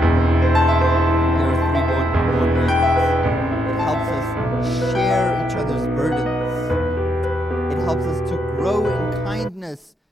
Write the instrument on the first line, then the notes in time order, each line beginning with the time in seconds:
grand piano
0.01 E1 E2
0.16 C4
0.29 E4
0.42 C5
0.55 A5
0.68 E5
0.81 C5
0.94 E4
1.08 E3
1.22 C4
1.35 E4
1.49 C5
1.62 A5
1.75 E5
1.88 C5
2.00 E4
2.13 E1 E2
2.28 B3
2.41 E4
2.55 B4
2.68 G5
2.83 E5
2.96 B4
3.10 E4
3.23 A1
3.37 C4
3.52 E4
3.66 C5
3.79 A5
3.93 E5
4.08 C5
4.22 E4
4.36 B1
4.52 B3
4.66 E4
4.81 B4
4.95 G5
5.10 E5
5.24 B4
5.39 E4
5.54 B1
5.69 B3
5.83 D#4
5.98 B4
6.12 F#5
6.26 D#5
6.41 B4
6.56 D#4
6.70 E2 B4
6.97 G4
7.24 B4
7.50 B3 G4
7.77 B2 B4
8.04 G4
8.31 B4
8.58 B3 G4
8.85 B1 B4
8.98 D#4
9.12 D#4
9.39 B4